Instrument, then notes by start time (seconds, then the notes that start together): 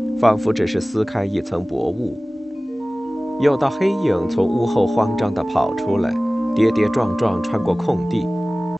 vibraphone
Already playing: A#3 C4 D4 C5
0.02 D4
0.26 C5
0.52 D4
0.77 C4
1.02 D5
1.27 D#4
1.53 D4
1.80 D#4
2.04 D5
2.30 D#4
2.55 C4
2.68 A#4
2.80 A#5
2.92 A#4
3.05 D#4
3.16 D#5
3.27 A#5
3.40 C6
3.52 A#5
3.64 D#5
3.75 A#5
3.87 A#4
3.99 D#4
4.11 A#4
4.23 A#3
4.34 G#4
4.47 G#5
4.58 G#4
4.71 D4
4.82 D5
4.94 G#5
5.05 A#5
5.18 C4
5.29 A4
5.41 A5
5.53 A4
5.65 D#4
5.77 D#5
5.88 A#3
6.01 C5
6.13 C6
6.25 C5
6.37 D4
6.48 D5
6.60 C6
6.72 D6
6.84 C6
6.96 D5
7.09 C6
7.21 C5
7.34 D4
7.47 C5
7.58 F3
7.71 A4
7.84 A5
7.96 A4
8.08 D#4
8.21 D#5
8.34 A5
8.46 A#5
8.59 A5
8.71 D#5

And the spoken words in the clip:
仿佛只是撕开一层薄雾。有道黑影从屋后慌张地跑出来，跌跌撞撞穿过空地。